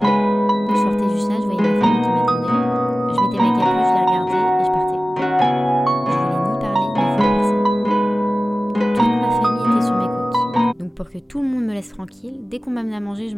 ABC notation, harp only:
X:1
M:4/4
L:1/8
Q:1/4=134
K:Abm
V:1 name="Harp"
[A,Ec]2 z [A,Ec]3 z [A,Ec] | [=B,,^A,^D]2 z [B,,A,_D]3 z [B,,A,^D] | [E,DG]2 z [E,DG]3 z [E,DG] | [D,CF]2 z [D,CF]3 z [D,CF] |
[A,Ec]2 z [A,Ec]3 z [A,Ec] | [=B,,^A,^D]2 z [B,,A,_D]3 z [B,,A,^D] |]